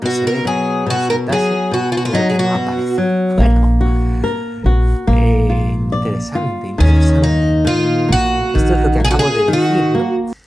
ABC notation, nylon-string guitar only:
X:1
M:4/4
L:1/8
Q:1/4=70
K:Ebm
V:1 name="Nylon-string guitar" clef=bass
=B,, ^F, B,, F, B,, F, B,, F, | B, G B G B, F =d F | E, B, E, B, E, B, E, B, |]